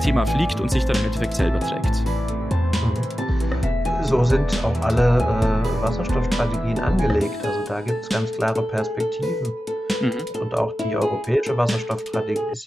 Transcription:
<<
  \new Staff \with { instrumentName = "Nylon-string guitar" } { \time 4/4 \key e \phrygian \tempo 4 = 134 e''8 gis''8 r8 a''4. a''8 gis''8 | a''8 b''8 r8 a''8 b''4 a''8 r8 | e''8 gis''8 r8 a''4. a''8 gis''8 | a''8 b''8 r8 a''8 b''4 a''8 gis''8 |
e'8 gis'8 r8 a'4. a'8 gis'8 | a'8 b'8 r8 a'8 b'4 a'8 r8 | e'8 gis'8 r8 a'4. a'8 gis'8 | }
  \new Staff \with { instrumentName = "Soft synth lead" } { \time 4/4 \key e \phrygian r8 d''4 c''4 e''4. | r8 d''4 c''4. r4 | r8 e''4 d''4 e''4. | r8 d''4 c''8 d''8 e''8 r4 |
r1 | r1 | r1 | }
  \new Staff \with { instrumentName = "Ambient pad" } { \time 4/4 \key e \phrygian << { <a c' c''>1~ | <a c' c''>1 | <gis b b'>1~ | <gis b b'>1 |
r1 | r1 | r1 | } \\ { e'1~ | e'1 | e'1 | d'1 |
r1 | r1 | r1 | } >> }
  \new Staff \with { instrumentName = "Felt piano" } { \clef bass \time 4/4 \key e \phrygian a,8 e8 a8 c'8 a,8 e8 c8 e8 | a,8 e8 a8 c'8 a,8 e8 c8 e8 | e,8 e8 gis8 b8 e,8 e8 b,8 e8 | e,8 e8 gis8 b8 e,8 e8 b,8 e8 |
r1 | r1 | r1 | }
  \new Staff \with { instrumentName = "808-style bass" } { \clef bass \time 4/4 \key e \phrygian a,,4 a,16 a,,16 a,,4. a,,8 r8 | a,,4. e,4 r8. a,,8 c,16 | e,,4. e,,8. e,8. e,,8 e,16 e,,16 | e,,4. e,,4.~ e,,16 e,,8 e,16 |
r1 | r1 | r1 | }
  \new DrumStaff \with { instrumentName = "Drums" } \drummode { \time 4/4 hh8 hh8 hh8 hh8 \tuplet 3/2 { <hh sn>16 r16 r16 hh16 hh16 hh16 } hh8 hh8 | hh8 hho8 hh8 hh8 \tuplet 3/2 { <hh sn>16 r16 r16 hh16 hh16 hh16 } hh8 hh16 ss16 | hh8 hh8 hh8 hh8 \tuplet 3/2 { <hh sn>16 r16 r16 hh16 hh16 hh16 } hh8 hh8 | hh8 hho8 hh8 hh8 <hh sn>8 hh8 hh8 hh16 ss16 |
<cymc hh>8 hh8 hh8 hh8 \tuplet 3/2 { <hh sn>16 r16 r16 hh16 hh16 hh16 } hh8 hh8 | hh8 hho8 hh8 hh8 \tuplet 3/2 { <hh sn>16 r16 r16 hh16 hh16 hh16 } hh8 hh8 | hh8 hh8 hh8 hh8 \tuplet 3/2 { <hh sn>16 r16 r16 hh16 hh16 hh16 } hh8 hh8 | }
>>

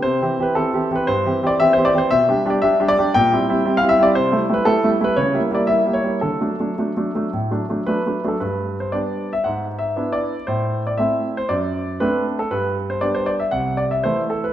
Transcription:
<<
  \new Staff \with { instrumentName = "Grand piano" } { \time 4/4 \key c \major \tempo 4 = 116 c''8. b'16 a'8. b'16 c''8. d''16 e''16 c''16 d''16 c''16 | e''8. d''16 e''8 d''8 g''4~ g''16 f''16 e''16 d''16 | \key g \major c''8. b'16 a'8. b'16 cis''8. d''16 e''8 cis''8 | a'2. b'8. a'16 |
b'8. c''16 d''8. e''16 \tuplet 3/2 { fis''4 e''8~ e''8 d''4 } | c''8. d''16 e''8. c''16 d''4 b'8. a'16 | b'8. c''16 d''16 c''16 d''16 e''16 fis''8 d''16 e''16 c''8 a'16 b'16 | }
  \new Staff \with { instrumentName = "Grand piano" } { \time 4/4 \key c \major \tuplet 3/2 { c8 <e c' g'>8 <e c' g'>8 <e c' g'>8 <e c' g'>8 <e c' g'>8 g,8 <e c' g'>8 <e c' g'>8 <e c' g'>8 <e c' g'>8 <e c' g'>8 } | \tuplet 3/2 { b,8 <g d' g'>8 <g d' g'>8 <g d' g'>8 <g d' g'>8 <g d' g'>8 bes,8 <g c' e'>8 <g c' e'>8 <g c' e'>8 <g c' e'>8 <g c' e'>8 } | \key g \major \tuplet 3/2 { c8 <g a e'>8 <g a e'>8 <g a e'>8 <g a e'>8 <g a e'>8 cis8 <g ais e'>8 <g ais e'>8 <g ais e'>8 <g ais e'>8 <g ais e'>8 } | \tuplet 3/2 { d8 <fis a d'>8 <fis a d'>8 <fis a d'>8 <fis a d'>8 <fis a d'>8 a,8 <fis a d'>8 <fis a d'>8 <fis a d'>8 <fis a d'>8 <fis a d'>8 } |
g,4 <g b d'>4 gis,4 <b d' e'>4 | a,4 <a c' e'>4 fis,4 <a c' d'>4 | g,4 <g b d'>4 c,4 <e a e'>4 | }
>>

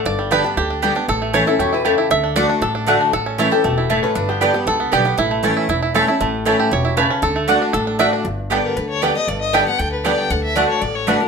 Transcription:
<<
  \new Staff \with { instrumentName = "Fiddle" } { \time 4/4 \key g \lydian \tempo 4 = 234 r1 | r1 | r1 | r1 |
r1 | r1 | r1 | r1 |
r4. bes'8 b'8 cis''8 d''8 ees''8 | d''8 ees''8 e''8 fis''8 g''8 b'8 d''8 g''8 | fis''8 e''8 d''8 cis''8 d''8 cis''8 b'8 bes'8 | }
  \new Staff \with { instrumentName = "Mandolin" } { \time 4/4 \key g \lydian r4 <b g' d'' g''>8 r4. <b g' d'' g''>8 r8 | r4 <a e' cis'' a''>8 r4. <a e' cis'' a''>8 r8 | r4 <a fis' d'' fis''>8 r4. <a fis' d'' fis''>8 r8 | r4 <a e' cis'' a''>8 r4. <a e' cis'' a''>8 r8 |
r4 <b g' d'' g''>8 r4. <b g' d'' g''>8 r8 | r4 <a e' cis'' a''>8 r4. <a e' cis'' a''>8 r8 | r4 <a e' cis'' a''>8 r4. <a e' cis'' a''>8 r8 | r4 <a fis' d'' fis''>8 r4. <a fis' d'' fis''>8 r8 |
r4 <b g' d'' g''>8 r4. <b g' d'' g''>8 r8 | r4 <b g' d'' g''>8 r4. <b g' d'' g''>8 r8 | r4 <a fis' d'' fis''>8 r4. <a fis' d'' fis''>8 r8 | }
  \new Staff \with { instrumentName = "Resonator guitar played with a steel bar" } { \time 4/4 \key g \lydian r1 | r4. a'8 cis''8 b'8 a'8. r16 | r1 | r4. a'2 b'8~ |
b'8 g'4~ g'16 r2 r16 | r1 | r1 | r1 |
r1 | r1 | r1 | }
  \new Staff \with { instrumentName = "Five-string banjo" } { \time 4/4 \key g \lydian << { d''4 b'4 g'2 | a'4 cis''8 r2 r8 | e''4 d''4 a'2 | a'4 e'8 r2 r8 |
r2 a'4 g'4 | e'2 e'4 a'8 r8 | r2 cis''4 b'4 | a'2 a'4 e''8 r8 |
r4 <g b d'>8 r4. <g b d'>8 r8 | r4 <g b d'>8 r4. <g b d'>8 r8 | r4 <a d'>8 r4. <a d'>8 r8 | } \\ { r8 g4 d'4 d'8 g'8 d'8 | r8 a4 e'8 g'8 e'8 g'8 e'8 | r8 d'4 d'4 d'8 a8 d'8 | r8 cis'4 g'8 a8 e'8 a8 cis'8 |
d'8 b8 g8 b4 b4 b8 | r8 a8 cis'8 e'4 e'4 e'8 | a4 e'8 g'4 e'4 cis'8 | r8 a8 d'8 d'4 d'4 d'8 |
r1 | r1 | r1 | } >> }
  \new Staff \with { instrumentName = "Steel-string acoustic guitar" } { \time 4/4 \key g \lydian << { r4 <d g b g'>8 <b g'>8 r4 <d g b g'>8 <b g'>8 | r4 <e a cis' e'>8 <cis' e'>8 r2 | r4 <d a d' fis'>4 r4 <d a d' fis'>4 | r4 <e a cis' e'>8 <cis' e'>8 r2 |
r4 <d g b g'>8 <b g'>8 r4 <d g b g'>8 <b g'>8 | r4 <e a cis' e'>4 r4 <e a cis' e'>8 <cis' e'>8 | r4 <e a cis' e'>4 r2 | r4 <d a d' fis'>4 r4 <d a d' fis'>4 |
r4 <d g b g'>4 r4 <d g b g'>8 <b g'>8 | r4 <d g b g'>8 <b g'>8 r4 <d g b g'>4 | r4 <d a d' fis'>4 r4 <d a d' fis'>8 <d' fis'>8 | } \\ { g,2 d2 | a,2 b,4 cis4 | d2 a,2 | a,2 b,4 a,4 |
g,2 d2 | a,2 e,2 | a,2 b,4 cis4 | d2 a,2 |
g,2 d2 | g,2 d2 | d2 a,2 | } >> }
  \new Staff \with { instrumentName = "Upright bass" } { \clef bass \time 4/4 \key g \lydian g,,2 d,2 | a,,2 e,2 | d,2 a,,2 | a,,2 e,,2 |
g,,2 cis,4 b,,4 | a,,2 e,,2 | a,,2 e,,2 | d,2 a,,2 |
g,,2 d,2 | g,,2 d,2 | d,2 a,,2 | }
>>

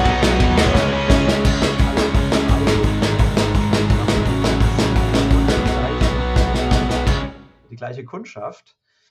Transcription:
<<
  \new Staff \with { instrumentName = "Overdriven electric guitar" } { \time 4/4 \key b \mixolydian \tempo 4 = 171 <dis' dis''>8 <dis' dis''>4 <cis' cis''>2 r8 | r1 | r1 | r1 |
r1 | r1 | }
  \new Staff \with { instrumentName = "Overdriven electric guitar" } { \clef bass \time 4/4 \key b \mixolydian <b, fis b>8 <b, fis b>8 <b, fis b>8 <b, fis b>8 <cis gis cis'>8 <cis gis cis'>8 <cis gis cis'>8 <cis gis cis'>8 | r1 | r1 | r1 |
r1 | r1 | }
  \new Staff \with { instrumentName = "Overdriven electric guitar" } { \clef bass \time 4/4 \key b \mixolydian <b, fis b>8 <b, fis b>8 <b, fis b>8 <b, fis b>8 <cis gis cis'>8 <cis gis cis'>8 <cis gis cis'>8 <cis gis cis'>8 | <cis gis cis'>8 <cis gis cis'>8 <cis gis cis'>8 <cis gis cis'>8 <cis gis cis'>8 <cis gis cis'>8 <cis gis cis'>8 <gis, dis gis>8 | <gis, dis gis>8 <gis, dis gis>8 <gis, dis gis>8 <gis, dis gis>8 <gis, dis gis>8 <gis, dis gis>8 <gis, dis gis>8 <gis, dis gis>8 | <fis, cis fis>8 <fis, cis fis>8 <fis, cis fis>8 <fis, cis fis>8 <fis, cis fis>8 <fis, cis fis>8 <fis, cis fis>8 <b, fis b>8 |
<b, fis b>8 <b, fis b>8 <b, fis b>8 <b, fis b>8 <b, fis b>8 <b, fis b>8 <b, fis b>8 <b, fis b>8 | <cis gis cis'>8 r2. r8 | }
  \new Staff \with { instrumentName = "Overdriven electric guitar" } { \clef bass \time 4/4 \key b \mixolydian <b, fis b>8 <b, fis b>8 <b, fis b>8 <b, fis b>8 <cis gis cis'>8 <cis gis cis'>8 <cis gis cis'>8 <cis gis cis'>8 | <cis gis cis'>8 <cis gis cis'>8 <cis gis cis'>8 <cis gis cis'>8 <cis gis cis'>8 <cis gis cis'>8 <cis gis cis'>8 <gis, dis gis>8 | <gis, dis gis>8 <gis, dis gis>8 <gis, dis gis>8 <gis, dis gis>8 <gis, dis gis>8 <gis, dis gis>8 <gis, dis gis>8 <gis, dis gis>8 | <fis, cis fis>8 <fis, cis fis>8 <fis, cis fis>8 <fis, cis fis>8 <fis, cis fis>8 <fis, cis fis>8 <fis, cis fis>8 <b, fis b>8 |
<b, fis b>8 <b, fis b>8 <b, fis b>8 <b, fis b>8 <b, fis b>8 <b, fis b>8 <b, fis b>8 <b, fis b>8 | <cis gis cis'>8 r2. r8 | }
  \new Staff \with { instrumentName = "Picked electric bass" } { \clef bass \time 4/4 \key b \mixolydian b,,8 b,,8 dis,4 cis,8 cis,8 cis,8 cis,8 | cis,8 cis,8 cis,8 cis,8 cis,8 cis,8 g,,8 gis,,8 | gis,,8 gis,,8 gis,,8 gis,,8 gis,,8 gis,,8 gis,,8 gis,,8 | a,,8 a,,8 a,,8 a,,8 a,,8 a,,8 a,,8 b,,8 |
b,,8 b,,8 b,,8 b,,8 b,,8 b,,8 b,,8 b,,8 | cis,8 r2. r8 | }
  \new DrumStaff \with { instrumentName = "Drums" } \drummode { \time 4/4 <bd cymr>8 sn8 <bd cymr>8 sn16 bd16 <bd sn>4 <bd sn>8 sn8 | <cymc bd>8 sn8 <hho bd>8 sn8 <hho bd>8 sn8 <hho bd>8 sn16 bd16 | <hho bd>8 sn8 <hho bd>8 sn8 <hho bd>8 sn8 <hho bd>8 sn16 bd16 | <hho bd>8 sn8 <hho bd>8 sn8 <hho bd>8 sn8 <hho bd>8 sn16 bd16 |
<bd sn>4 <bd sn>4 <bd sn>8 sn8 <bd sn>8 sn8 | <cymc bd>4 r4 r4 r4 | }
>>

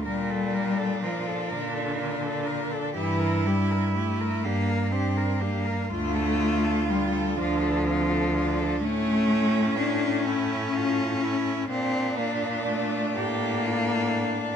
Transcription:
<<
  \new Staff \with { instrumentName = "Cello" } { \time 6/8 \key bes \lydian \tempo 4. = 41 bes'16 a'16 bes'16 a'16 bes'16 a'16 bes'16 a'16 bes'16 a'16 bes'16 a'16 | g'16 bes'16 g'16 bes'16 g'16 bes'16 g'16 bes'16 g'16 bes'16 g'16 bes'16 | f'16 a'16 f'16 a'16 f'16 a'16 f'16 a'16 f'16 a'16 f'16 a'16 | cis'2. |
d'2. | }
  \new Staff \with { instrumentName = "Cello" } { \time 6/8 \key bes \lydian d'2. | e'4. d'4. | f'4. d'8 c'8 d'8 | cis'4. e'8 f'8 e'8 |
d'4. g'8 f'8 d'8 | }
  \new Staff \with { instrumentName = "Cello" } { \time 6/8 \key bes \lydian g4 f8 d4. | e8 g8 a8 bes8 c'8 bes8 | a4 g8 f4. | a4 d'8 cis'4. |
c'8 bes8 a8 bes4. | }
  \new Staff \with { instrumentName = "Cello" } { \clef bass \time 6/8 \key bes \lydian bes,4. bes,4. | g,4. g,4. | d,4. d,4. | a,2. |
bes,4. a,4. | }
>>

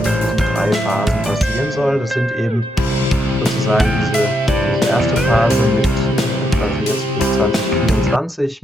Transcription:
<<
  \new Staff \with { instrumentName = "Lead electric guitar" } { \time 4/4 \key c \mixolydian \tempo 4 = 88 c''8 c''8 e''8. d''16 c''4 c''8. r16 | r4. g''8 e''8 d''4 c''8~ | c''2.~ c''8 r8 | }
  \new Staff \with { instrumentName = "Tine electric piano" } { \time 4/4 \key c \mixolydian <a, a e' g' c''>4 r2. | <c e' g' c''>4. r4 <e' g' c''>4 r8 | <c e' g' c''>4. r4 <e' g' c''>4 r8 | }
  \new Staff \with { instrumentName = "Ambient pad" } { \time 4/4 \key c \mixolydian <a c' g'>2 r2 | <c c' g'>1~ | <c c' g'>1 | }
  \new Staff \with { instrumentName = "Distorted electric guitar" } { \clef bass \time 4/4 \key c \mixolydian r1 | <c g c'>4. <g c'>8 <c g c'>4 <c g c'>4 | <c g c'>4. <g c'>8 <c g c'>4 <c g c'>4 | }
  \new Staff \with { instrumentName = "Slap bass" } { \clef bass \time 4/4 \key c \mixolydian a,,8 a,,8 r8 a,,8 r2 | c,8 c,8 r8 e,8 r8 g,8 r16 e,16 f,,16 g,,16 | c,8 c,8 r8 d,8 r8 c,8 r16 e,16 bes,,16 c,16 | }
  \new DrumStaff \with { instrumentName = "Drums" } \drummode { \time 4/4 hh16 hh16 <hh bd>16 hh16 sn16 hh16 <hh bd>16 hh16 <cymc bd>4 r4 | <cymc bd>8 <hh bd>8 <hh sn tamb>8 <hh bd>8 hh8 <hh bd>8 <hh sn tamb>8 hh8 | hh8 <hh bd>8 <hh sn tamb>8 <hh bd>8 hh8 hh8 <hh sn tamb>8 <hh bd>8 | }
>>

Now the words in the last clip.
in diesen drei Phasen passieren soll. Das sind eben sozusagen diese diese erste Phase mit äh, quasi jetzt bis 2024